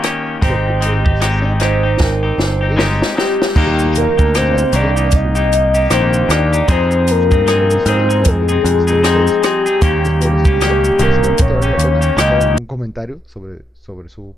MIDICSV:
0, 0, Header, 1, 6, 480
1, 0, Start_track
1, 0, Key_signature, -3, "major"
1, 0, Tempo, 783290
1, 259, Time_signature, 4, 2, 24, 8
1, 7710, End_track
2, 0, Start_track
2, 0, Title_t, "Soft synth lead"
2, 0, Program_c, 0, 80
2, 1954, Note_on_c, 0, 67, 85
2, 2171, Note_off_c, 0, 67, 0
2, 2189, Note_on_c, 0, 67, 98
2, 2408, Note_off_c, 0, 67, 0
2, 2435, Note_on_c, 0, 70, 93
2, 2674, Note_on_c, 0, 72, 107
2, 2683, Note_off_c, 0, 70, 0
2, 2916, Note_on_c, 0, 74, 105
2, 2925, Note_off_c, 0, 72, 0
2, 3162, Note_on_c, 0, 75, 118
2, 3171, Note_off_c, 0, 74, 0
2, 3636, Note_on_c, 0, 72, 110
2, 3645, Note_off_c, 0, 75, 0
2, 3872, Note_on_c, 0, 74, 112
2, 3881, Note_off_c, 0, 72, 0
2, 4116, Note_on_c, 0, 72, 101
2, 4126, Note_off_c, 0, 74, 0
2, 4358, Note_on_c, 0, 70, 118
2, 4367, Note_off_c, 0, 72, 0
2, 4829, Note_off_c, 0, 70, 0
2, 4837, Note_on_c, 0, 72, 96
2, 5069, Note_on_c, 0, 68, 103
2, 5079, Note_off_c, 0, 72, 0
2, 5795, Note_on_c, 0, 67, 105
2, 5804, Note_off_c, 0, 68, 0
2, 6268, Note_off_c, 0, 67, 0
2, 6281, Note_on_c, 0, 67, 94
2, 6757, Note_on_c, 0, 70, 94
2, 6766, Note_off_c, 0, 67, 0
2, 6995, Note_on_c, 0, 73, 105
2, 7004, Note_off_c, 0, 70, 0
2, 7478, Note_on_c, 0, 75, 113
2, 7487, Note_off_c, 0, 73, 0
2, 7710, Note_off_c, 0, 75, 0
2, 7710, End_track
3, 0, Start_track
3, 0, Title_t, "Vibraphone"
3, 0, Program_c, 1, 11
3, 259, Note_on_c, 1, 79, 97
3, 261, Note_on_c, 1, 72, 78
3, 487, Note_off_c, 1, 79, 0
3, 488, Note_off_c, 1, 72, 0
3, 500, Note_on_c, 1, 75, 63
3, 503, Note_on_c, 1, 67, 52
3, 728, Note_off_c, 1, 75, 0
3, 729, Note_off_c, 1, 67, 0
3, 980, Note_on_c, 1, 72, 64
3, 986, Note_on_c, 1, 63, 52
3, 1208, Note_off_c, 1, 72, 0
3, 1211, Note_off_c, 1, 63, 0
3, 1222, Note_on_c, 1, 70, 67
3, 1223, Note_on_c, 1, 63, 53
3, 1449, Note_off_c, 1, 70, 0
3, 1450, Note_off_c, 1, 63, 0
3, 1462, Note_on_c, 1, 72, 64
3, 1466, Note_on_c, 1, 63, 46
3, 1598, Note_off_c, 1, 72, 0
3, 1600, Note_off_c, 1, 63, 0
3, 7710, End_track
4, 0, Start_track
4, 0, Title_t, "Clean electric guitar"
4, 0, Program_c, 2, 27
4, 13, Note_on_c, 2, 51, 60
4, 20, Note_on_c, 2, 58, 57
4, 25, Note_on_c, 2, 61, 60
4, 30, Note_on_c, 2, 67, 65
4, 251, Note_off_c, 2, 51, 0
4, 254, Note_on_c, 2, 56, 71
4, 255, Note_off_c, 2, 58, 0
4, 257, Note_off_c, 2, 67, 0
4, 258, Note_on_c, 2, 60, 83
4, 259, Note_off_c, 2, 61, 0
4, 261, Note_on_c, 2, 63, 96
4, 265, Note_on_c, 2, 67, 85
4, 486, Note_off_c, 2, 56, 0
4, 492, Note_off_c, 2, 60, 0
4, 493, Note_on_c, 2, 56, 65
4, 496, Note_off_c, 2, 63, 0
4, 500, Note_on_c, 2, 60, 62
4, 502, Note_off_c, 2, 67, 0
4, 503, Note_on_c, 2, 63, 63
4, 510, Note_on_c, 2, 67, 67
4, 634, Note_off_c, 2, 67, 0
4, 640, Note_off_c, 2, 56, 0
4, 641, Note_on_c, 2, 67, 53
4, 644, Note_off_c, 2, 60, 0
4, 645, Note_off_c, 2, 63, 0
4, 652, Note_on_c, 2, 63, 48
4, 659, Note_on_c, 2, 60, 44
4, 737, Note_off_c, 2, 60, 0
4, 738, Note_off_c, 2, 67, 0
4, 738, Note_on_c, 2, 56, 70
4, 739, Note_off_c, 2, 63, 0
4, 744, Note_on_c, 2, 60, 69
4, 746, Note_on_c, 2, 63, 79
4, 748, Note_on_c, 2, 67, 81
4, 971, Note_off_c, 2, 56, 0
4, 979, Note_off_c, 2, 60, 0
4, 979, Note_on_c, 2, 56, 63
4, 983, Note_off_c, 2, 63, 0
4, 984, Note_off_c, 2, 67, 0
4, 987, Note_on_c, 2, 60, 60
4, 991, Note_on_c, 2, 63, 66
4, 996, Note_on_c, 2, 67, 74
4, 1115, Note_off_c, 2, 67, 0
4, 1123, Note_off_c, 2, 56, 0
4, 1123, Note_on_c, 2, 67, 53
4, 1125, Note_off_c, 2, 63, 0
4, 1127, Note_off_c, 2, 60, 0
4, 1133, Note_on_c, 2, 63, 44
4, 1138, Note_on_c, 2, 60, 41
4, 1358, Note_off_c, 2, 67, 0
4, 1366, Note_off_c, 2, 63, 0
4, 1366, Note_on_c, 2, 67, 55
4, 1371, Note_off_c, 2, 60, 0
4, 1373, Note_on_c, 2, 63, 46
4, 1382, Note_on_c, 2, 60, 40
4, 1591, Note_off_c, 2, 67, 0
4, 1599, Note_on_c, 2, 67, 53
4, 1600, Note_off_c, 2, 63, 0
4, 1608, Note_off_c, 2, 60, 0
4, 1608, Note_on_c, 2, 63, 48
4, 1615, Note_on_c, 2, 60, 44
4, 1690, Note_off_c, 2, 60, 0
4, 1694, Note_on_c, 2, 56, 80
4, 1695, Note_off_c, 2, 63, 0
4, 1697, Note_off_c, 2, 67, 0
4, 1698, Note_on_c, 2, 60, 74
4, 1703, Note_on_c, 2, 63, 89
4, 1706, Note_on_c, 2, 67, 79
4, 1925, Note_off_c, 2, 56, 0
4, 1932, Note_off_c, 2, 60, 0
4, 1932, Note_on_c, 2, 56, 60
4, 1937, Note_off_c, 2, 63, 0
4, 1940, Note_on_c, 2, 60, 60
4, 1943, Note_off_c, 2, 67, 0
4, 1944, Note_on_c, 2, 63, 57
4, 1950, Note_on_c, 2, 67, 67
4, 2176, Note_off_c, 2, 56, 0
4, 2177, Note_on_c, 2, 51, 75
4, 2179, Note_off_c, 2, 63, 0
4, 2180, Note_off_c, 2, 60, 0
4, 2183, Note_off_c, 2, 67, 0
4, 2183, Note_on_c, 2, 58, 77
4, 2186, Note_on_c, 2, 63, 83
4, 2191, Note_on_c, 2, 67, 83
4, 2550, Note_off_c, 2, 67, 0
4, 2558, Note_on_c, 2, 67, 45
4, 2560, Note_off_c, 2, 63, 0
4, 2563, Note_off_c, 2, 51, 0
4, 2566, Note_off_c, 2, 58, 0
4, 2567, Note_on_c, 2, 63, 47
4, 2577, Note_on_c, 2, 58, 41
4, 2654, Note_off_c, 2, 58, 0
4, 2656, Note_off_c, 2, 63, 0
4, 2657, Note_off_c, 2, 67, 0
4, 2661, Note_on_c, 2, 58, 70
4, 2663, Note_on_c, 2, 63, 67
4, 2666, Note_on_c, 2, 67, 79
4, 2895, Note_on_c, 2, 51, 57
4, 2898, Note_off_c, 2, 58, 0
4, 2902, Note_off_c, 2, 63, 0
4, 2903, Note_off_c, 2, 67, 0
4, 2905, Note_on_c, 2, 58, 63
4, 2910, Note_on_c, 2, 63, 59
4, 2914, Note_on_c, 2, 67, 64
4, 3032, Note_off_c, 2, 67, 0
4, 3039, Note_on_c, 2, 67, 44
4, 3041, Note_off_c, 2, 63, 0
4, 3042, Note_off_c, 2, 51, 0
4, 3047, Note_off_c, 2, 58, 0
4, 3049, Note_on_c, 2, 63, 39
4, 3058, Note_on_c, 2, 58, 33
4, 3272, Note_off_c, 2, 67, 0
4, 3280, Note_on_c, 2, 67, 52
4, 3281, Note_off_c, 2, 63, 0
4, 3288, Note_on_c, 2, 63, 51
4, 3291, Note_off_c, 2, 58, 0
4, 3297, Note_on_c, 2, 58, 40
4, 3512, Note_off_c, 2, 67, 0
4, 3520, Note_on_c, 2, 67, 47
4, 3522, Note_off_c, 2, 63, 0
4, 3529, Note_off_c, 2, 58, 0
4, 3529, Note_on_c, 2, 63, 42
4, 3537, Note_on_c, 2, 58, 39
4, 3614, Note_off_c, 2, 58, 0
4, 3618, Note_off_c, 2, 67, 0
4, 3618, Note_on_c, 2, 51, 73
4, 3619, Note_off_c, 2, 63, 0
4, 3621, Note_on_c, 2, 58, 74
4, 3626, Note_on_c, 2, 63, 81
4, 3629, Note_on_c, 2, 67, 90
4, 3843, Note_off_c, 2, 51, 0
4, 3848, Note_off_c, 2, 58, 0
4, 3850, Note_on_c, 2, 51, 53
4, 3854, Note_off_c, 2, 63, 0
4, 3855, Note_on_c, 2, 58, 63
4, 3860, Note_off_c, 2, 67, 0
4, 3861, Note_on_c, 2, 63, 59
4, 3867, Note_on_c, 2, 67, 63
4, 3991, Note_off_c, 2, 67, 0
4, 3998, Note_on_c, 2, 67, 51
4, 3999, Note_off_c, 2, 63, 0
4, 4000, Note_off_c, 2, 51, 0
4, 4002, Note_off_c, 2, 58, 0
4, 4006, Note_on_c, 2, 63, 47
4, 4016, Note_on_c, 2, 58, 41
4, 4093, Note_on_c, 2, 53, 80
4, 4094, Note_off_c, 2, 63, 0
4, 4096, Note_off_c, 2, 58, 0
4, 4097, Note_off_c, 2, 67, 0
4, 4098, Note_on_c, 2, 60, 80
4, 4101, Note_on_c, 2, 63, 79
4, 4106, Note_on_c, 2, 68, 89
4, 4471, Note_off_c, 2, 68, 0
4, 4478, Note_on_c, 2, 68, 50
4, 4480, Note_off_c, 2, 63, 0
4, 4481, Note_off_c, 2, 53, 0
4, 4484, Note_off_c, 2, 60, 0
4, 4487, Note_on_c, 2, 63, 45
4, 4494, Note_on_c, 2, 60, 43
4, 4570, Note_off_c, 2, 60, 0
4, 4572, Note_on_c, 2, 53, 62
4, 4574, Note_off_c, 2, 63, 0
4, 4577, Note_on_c, 2, 60, 68
4, 4578, Note_off_c, 2, 68, 0
4, 4582, Note_on_c, 2, 63, 77
4, 4585, Note_on_c, 2, 68, 72
4, 4808, Note_off_c, 2, 53, 0
4, 4815, Note_off_c, 2, 60, 0
4, 4816, Note_on_c, 2, 53, 57
4, 4820, Note_off_c, 2, 63, 0
4, 4822, Note_on_c, 2, 60, 64
4, 4823, Note_off_c, 2, 68, 0
4, 4827, Note_on_c, 2, 63, 60
4, 4832, Note_on_c, 2, 68, 69
4, 4949, Note_off_c, 2, 68, 0
4, 4957, Note_on_c, 2, 68, 47
4, 4962, Note_off_c, 2, 63, 0
4, 4963, Note_off_c, 2, 53, 0
4, 4966, Note_off_c, 2, 60, 0
4, 4969, Note_on_c, 2, 63, 41
4, 4975, Note_on_c, 2, 60, 36
4, 5193, Note_off_c, 2, 68, 0
4, 5200, Note_on_c, 2, 68, 53
4, 5201, Note_off_c, 2, 63, 0
4, 5208, Note_on_c, 2, 63, 43
4, 5210, Note_off_c, 2, 60, 0
4, 5218, Note_on_c, 2, 60, 45
4, 5429, Note_off_c, 2, 68, 0
4, 5436, Note_on_c, 2, 68, 48
4, 5438, Note_off_c, 2, 63, 0
4, 5445, Note_off_c, 2, 60, 0
4, 5446, Note_on_c, 2, 63, 44
4, 5452, Note_on_c, 2, 60, 39
4, 5532, Note_off_c, 2, 60, 0
4, 5533, Note_on_c, 2, 53, 82
4, 5535, Note_off_c, 2, 63, 0
4, 5537, Note_off_c, 2, 68, 0
4, 5539, Note_on_c, 2, 60, 83
4, 5542, Note_on_c, 2, 63, 90
4, 5546, Note_on_c, 2, 68, 85
4, 5767, Note_off_c, 2, 53, 0
4, 5774, Note_off_c, 2, 60, 0
4, 5774, Note_on_c, 2, 53, 59
4, 5779, Note_off_c, 2, 63, 0
4, 5781, Note_on_c, 2, 60, 56
4, 5784, Note_off_c, 2, 68, 0
4, 5786, Note_on_c, 2, 63, 61
4, 5790, Note_on_c, 2, 68, 62
4, 5912, Note_off_c, 2, 68, 0
4, 5919, Note_on_c, 2, 68, 62
4, 5921, Note_off_c, 2, 63, 0
4, 5922, Note_off_c, 2, 53, 0
4, 5925, Note_off_c, 2, 60, 0
4, 5929, Note_on_c, 2, 63, 49
4, 5938, Note_on_c, 2, 60, 45
4, 6017, Note_on_c, 2, 51, 75
4, 6018, Note_off_c, 2, 68, 0
4, 6020, Note_off_c, 2, 60, 0
4, 6023, Note_off_c, 2, 63, 0
4, 6023, Note_on_c, 2, 58, 74
4, 6026, Note_on_c, 2, 61, 76
4, 6030, Note_on_c, 2, 67, 83
4, 6396, Note_off_c, 2, 67, 0
4, 6403, Note_off_c, 2, 51, 0
4, 6404, Note_off_c, 2, 61, 0
4, 6404, Note_on_c, 2, 67, 57
4, 6406, Note_off_c, 2, 58, 0
4, 6411, Note_on_c, 2, 61, 46
4, 6418, Note_on_c, 2, 58, 39
4, 6497, Note_off_c, 2, 58, 0
4, 6499, Note_on_c, 2, 51, 61
4, 6500, Note_off_c, 2, 61, 0
4, 6501, Note_off_c, 2, 67, 0
4, 6505, Note_on_c, 2, 58, 70
4, 6507, Note_on_c, 2, 61, 76
4, 6510, Note_on_c, 2, 67, 75
4, 6728, Note_off_c, 2, 51, 0
4, 6733, Note_off_c, 2, 58, 0
4, 6735, Note_on_c, 2, 51, 66
4, 6739, Note_off_c, 2, 61, 0
4, 6741, Note_on_c, 2, 58, 64
4, 6744, Note_off_c, 2, 67, 0
4, 6746, Note_on_c, 2, 61, 64
4, 6752, Note_on_c, 2, 67, 61
4, 7116, Note_off_c, 2, 67, 0
4, 7123, Note_off_c, 2, 51, 0
4, 7123, Note_on_c, 2, 67, 52
4, 7125, Note_off_c, 2, 58, 0
4, 7125, Note_off_c, 2, 61, 0
4, 7133, Note_on_c, 2, 61, 50
4, 7141, Note_on_c, 2, 58, 47
4, 7352, Note_off_c, 2, 67, 0
4, 7360, Note_on_c, 2, 67, 44
4, 7361, Note_off_c, 2, 61, 0
4, 7368, Note_off_c, 2, 58, 0
4, 7368, Note_on_c, 2, 61, 43
4, 7375, Note_on_c, 2, 58, 42
4, 7455, Note_off_c, 2, 58, 0
4, 7457, Note_on_c, 2, 51, 76
4, 7459, Note_off_c, 2, 61, 0
4, 7459, Note_off_c, 2, 67, 0
4, 7463, Note_on_c, 2, 58, 73
4, 7466, Note_on_c, 2, 61, 76
4, 7471, Note_on_c, 2, 67, 86
4, 7687, Note_off_c, 2, 51, 0
4, 7695, Note_off_c, 2, 58, 0
4, 7701, Note_off_c, 2, 61, 0
4, 7704, Note_off_c, 2, 67, 0
4, 7710, End_track
5, 0, Start_track
5, 0, Title_t, "Picked electric bass"
5, 0, Program_c, 3, 34
5, 259, Note_on_c, 3, 32, 87
5, 1195, Note_off_c, 3, 32, 0
5, 1226, Note_on_c, 3, 32, 91
5, 1415, Note_off_c, 3, 32, 0
5, 1459, Note_on_c, 3, 31, 75
5, 1843, Note_off_c, 3, 31, 0
5, 2181, Note_on_c, 3, 39, 102
5, 2488, Note_off_c, 3, 39, 0
5, 2568, Note_on_c, 3, 38, 78
5, 2835, Note_off_c, 3, 38, 0
5, 2898, Note_on_c, 3, 36, 96
5, 3595, Note_off_c, 3, 36, 0
5, 3618, Note_on_c, 3, 34, 75
5, 3811, Note_off_c, 3, 34, 0
5, 3854, Note_on_c, 3, 39, 82
5, 4049, Note_off_c, 3, 39, 0
5, 4095, Note_on_c, 3, 41, 93
5, 4485, Note_off_c, 3, 41, 0
5, 4485, Note_on_c, 3, 43, 83
5, 4754, Note_off_c, 3, 43, 0
5, 4816, Note_on_c, 3, 44, 88
5, 5059, Note_off_c, 3, 44, 0
5, 5059, Note_on_c, 3, 41, 85
5, 5252, Note_off_c, 3, 41, 0
5, 5298, Note_on_c, 3, 41, 89
5, 5683, Note_off_c, 3, 41, 0
5, 6017, Note_on_c, 3, 39, 100
5, 6406, Note_off_c, 3, 39, 0
5, 6406, Note_on_c, 3, 37, 91
5, 6675, Note_off_c, 3, 37, 0
5, 6737, Note_on_c, 3, 36, 88
5, 6931, Note_off_c, 3, 36, 0
5, 6984, Note_on_c, 3, 34, 89
5, 7175, Note_off_c, 3, 34, 0
5, 7216, Note_on_c, 3, 39, 78
5, 7410, Note_off_c, 3, 39, 0
5, 7456, Note_on_c, 3, 37, 81
5, 7699, Note_off_c, 3, 37, 0
5, 7710, End_track
6, 0, Start_track
6, 0, Title_t, "Drums"
6, 21, Note_on_c, 9, 42, 48
6, 26, Note_on_c, 9, 37, 77
6, 82, Note_off_c, 9, 42, 0
6, 87, Note_off_c, 9, 37, 0
6, 260, Note_on_c, 9, 36, 99
6, 260, Note_on_c, 9, 42, 59
6, 321, Note_off_c, 9, 36, 0
6, 321, Note_off_c, 9, 42, 0
6, 503, Note_on_c, 9, 42, 47
6, 564, Note_off_c, 9, 42, 0
6, 648, Note_on_c, 9, 36, 75
6, 709, Note_off_c, 9, 36, 0
6, 744, Note_on_c, 9, 42, 55
6, 747, Note_on_c, 9, 37, 70
6, 805, Note_off_c, 9, 42, 0
6, 809, Note_off_c, 9, 37, 0
6, 978, Note_on_c, 9, 42, 43
6, 988, Note_on_c, 9, 37, 68
6, 1040, Note_off_c, 9, 42, 0
6, 1050, Note_off_c, 9, 37, 0
6, 1224, Note_on_c, 9, 36, 68
6, 1227, Note_on_c, 9, 38, 46
6, 1286, Note_off_c, 9, 36, 0
6, 1288, Note_off_c, 9, 38, 0
6, 1467, Note_on_c, 9, 38, 59
6, 1529, Note_off_c, 9, 38, 0
6, 1709, Note_on_c, 9, 38, 77
6, 1770, Note_off_c, 9, 38, 0
6, 1852, Note_on_c, 9, 38, 64
6, 1914, Note_off_c, 9, 38, 0
6, 1951, Note_on_c, 9, 38, 76
6, 2012, Note_off_c, 9, 38, 0
6, 2094, Note_on_c, 9, 38, 86
6, 2155, Note_off_c, 9, 38, 0
6, 2182, Note_on_c, 9, 36, 95
6, 2183, Note_on_c, 9, 49, 79
6, 2243, Note_off_c, 9, 36, 0
6, 2245, Note_off_c, 9, 49, 0
6, 2323, Note_on_c, 9, 82, 39
6, 2384, Note_off_c, 9, 82, 0
6, 2423, Note_on_c, 9, 42, 51
6, 2423, Note_on_c, 9, 82, 48
6, 2484, Note_off_c, 9, 42, 0
6, 2484, Note_off_c, 9, 82, 0
6, 2568, Note_on_c, 9, 36, 84
6, 2568, Note_on_c, 9, 82, 50
6, 2629, Note_off_c, 9, 36, 0
6, 2629, Note_off_c, 9, 82, 0
6, 2664, Note_on_c, 9, 42, 54
6, 2664, Note_on_c, 9, 82, 58
6, 2667, Note_on_c, 9, 37, 81
6, 2725, Note_off_c, 9, 42, 0
6, 2725, Note_off_c, 9, 82, 0
6, 2729, Note_off_c, 9, 37, 0
6, 2806, Note_on_c, 9, 82, 49
6, 2868, Note_off_c, 9, 82, 0
6, 2897, Note_on_c, 9, 42, 50
6, 2897, Note_on_c, 9, 82, 48
6, 2958, Note_off_c, 9, 42, 0
6, 2958, Note_off_c, 9, 82, 0
6, 3045, Note_on_c, 9, 82, 48
6, 3106, Note_off_c, 9, 82, 0
6, 3134, Note_on_c, 9, 42, 60
6, 3134, Note_on_c, 9, 82, 58
6, 3143, Note_on_c, 9, 36, 74
6, 3195, Note_off_c, 9, 42, 0
6, 3195, Note_off_c, 9, 82, 0
6, 3204, Note_off_c, 9, 36, 0
6, 3281, Note_on_c, 9, 82, 52
6, 3342, Note_off_c, 9, 82, 0
6, 3386, Note_on_c, 9, 42, 54
6, 3386, Note_on_c, 9, 82, 52
6, 3448, Note_off_c, 9, 42, 0
6, 3448, Note_off_c, 9, 82, 0
6, 3521, Note_on_c, 9, 82, 46
6, 3582, Note_off_c, 9, 82, 0
6, 3620, Note_on_c, 9, 37, 87
6, 3620, Note_on_c, 9, 42, 67
6, 3620, Note_on_c, 9, 82, 69
6, 3681, Note_off_c, 9, 37, 0
6, 3681, Note_off_c, 9, 42, 0
6, 3681, Note_off_c, 9, 82, 0
6, 3760, Note_on_c, 9, 82, 47
6, 3821, Note_off_c, 9, 82, 0
6, 3861, Note_on_c, 9, 42, 50
6, 3861, Note_on_c, 9, 82, 51
6, 3867, Note_on_c, 9, 37, 92
6, 3923, Note_off_c, 9, 42, 0
6, 3923, Note_off_c, 9, 82, 0
6, 3928, Note_off_c, 9, 37, 0
6, 4004, Note_on_c, 9, 82, 53
6, 4065, Note_off_c, 9, 82, 0
6, 4096, Note_on_c, 9, 42, 64
6, 4096, Note_on_c, 9, 82, 66
6, 4097, Note_on_c, 9, 36, 100
6, 4158, Note_off_c, 9, 42, 0
6, 4158, Note_off_c, 9, 82, 0
6, 4159, Note_off_c, 9, 36, 0
6, 4236, Note_on_c, 9, 82, 47
6, 4297, Note_off_c, 9, 82, 0
6, 4335, Note_on_c, 9, 42, 53
6, 4335, Note_on_c, 9, 82, 52
6, 4397, Note_off_c, 9, 42, 0
6, 4397, Note_off_c, 9, 82, 0
6, 4482, Note_on_c, 9, 82, 47
6, 4484, Note_on_c, 9, 36, 82
6, 4543, Note_off_c, 9, 82, 0
6, 4546, Note_off_c, 9, 36, 0
6, 4580, Note_on_c, 9, 42, 56
6, 4580, Note_on_c, 9, 82, 57
6, 4584, Note_on_c, 9, 37, 82
6, 4642, Note_off_c, 9, 42, 0
6, 4642, Note_off_c, 9, 82, 0
6, 4645, Note_off_c, 9, 37, 0
6, 4722, Note_on_c, 9, 82, 52
6, 4783, Note_off_c, 9, 82, 0
6, 4816, Note_on_c, 9, 42, 51
6, 4816, Note_on_c, 9, 82, 47
6, 4877, Note_off_c, 9, 42, 0
6, 4877, Note_off_c, 9, 82, 0
6, 4966, Note_on_c, 9, 82, 49
6, 5027, Note_off_c, 9, 82, 0
6, 5054, Note_on_c, 9, 42, 62
6, 5054, Note_on_c, 9, 82, 58
6, 5061, Note_on_c, 9, 36, 73
6, 5115, Note_off_c, 9, 42, 0
6, 5115, Note_off_c, 9, 82, 0
6, 5123, Note_off_c, 9, 36, 0
6, 5201, Note_on_c, 9, 82, 52
6, 5262, Note_off_c, 9, 82, 0
6, 5305, Note_on_c, 9, 42, 46
6, 5305, Note_on_c, 9, 82, 49
6, 5366, Note_off_c, 9, 42, 0
6, 5366, Note_off_c, 9, 82, 0
6, 5439, Note_on_c, 9, 82, 48
6, 5501, Note_off_c, 9, 82, 0
6, 5542, Note_on_c, 9, 37, 86
6, 5542, Note_on_c, 9, 42, 70
6, 5542, Note_on_c, 9, 82, 63
6, 5603, Note_off_c, 9, 37, 0
6, 5603, Note_off_c, 9, 42, 0
6, 5603, Note_off_c, 9, 82, 0
6, 5682, Note_on_c, 9, 82, 48
6, 5743, Note_off_c, 9, 82, 0
6, 5781, Note_on_c, 9, 42, 50
6, 5781, Note_on_c, 9, 82, 50
6, 5786, Note_on_c, 9, 37, 86
6, 5842, Note_off_c, 9, 42, 0
6, 5842, Note_off_c, 9, 82, 0
6, 5847, Note_off_c, 9, 37, 0
6, 5921, Note_on_c, 9, 82, 51
6, 5983, Note_off_c, 9, 82, 0
6, 6017, Note_on_c, 9, 42, 65
6, 6017, Note_on_c, 9, 82, 63
6, 6018, Note_on_c, 9, 36, 107
6, 6078, Note_off_c, 9, 42, 0
6, 6078, Note_off_c, 9, 82, 0
6, 6079, Note_off_c, 9, 36, 0
6, 6158, Note_on_c, 9, 82, 41
6, 6219, Note_off_c, 9, 82, 0
6, 6259, Note_on_c, 9, 42, 50
6, 6259, Note_on_c, 9, 82, 52
6, 6321, Note_off_c, 9, 42, 0
6, 6321, Note_off_c, 9, 82, 0
6, 6405, Note_on_c, 9, 82, 43
6, 6406, Note_on_c, 9, 36, 85
6, 6466, Note_off_c, 9, 82, 0
6, 6467, Note_off_c, 9, 36, 0
6, 6503, Note_on_c, 9, 42, 52
6, 6503, Note_on_c, 9, 82, 57
6, 6506, Note_on_c, 9, 37, 86
6, 6564, Note_off_c, 9, 42, 0
6, 6564, Note_off_c, 9, 82, 0
6, 6567, Note_off_c, 9, 37, 0
6, 6645, Note_on_c, 9, 82, 49
6, 6706, Note_off_c, 9, 82, 0
6, 6735, Note_on_c, 9, 42, 45
6, 6735, Note_on_c, 9, 82, 51
6, 6797, Note_off_c, 9, 42, 0
6, 6797, Note_off_c, 9, 82, 0
6, 6886, Note_on_c, 9, 82, 50
6, 6947, Note_off_c, 9, 82, 0
6, 6973, Note_on_c, 9, 42, 61
6, 6973, Note_on_c, 9, 82, 58
6, 6983, Note_on_c, 9, 36, 76
6, 7035, Note_off_c, 9, 42, 0
6, 7035, Note_off_c, 9, 82, 0
6, 7044, Note_off_c, 9, 36, 0
6, 7121, Note_on_c, 9, 82, 49
6, 7183, Note_off_c, 9, 82, 0
6, 7227, Note_on_c, 9, 42, 50
6, 7227, Note_on_c, 9, 82, 52
6, 7288, Note_off_c, 9, 42, 0
6, 7288, Note_off_c, 9, 82, 0
6, 7366, Note_on_c, 9, 82, 51
6, 7427, Note_off_c, 9, 82, 0
6, 7466, Note_on_c, 9, 37, 91
6, 7466, Note_on_c, 9, 42, 63
6, 7466, Note_on_c, 9, 82, 61
6, 7528, Note_off_c, 9, 37, 0
6, 7528, Note_off_c, 9, 42, 0
6, 7528, Note_off_c, 9, 82, 0
6, 7605, Note_on_c, 9, 82, 47
6, 7666, Note_off_c, 9, 82, 0
6, 7710, End_track
0, 0, End_of_file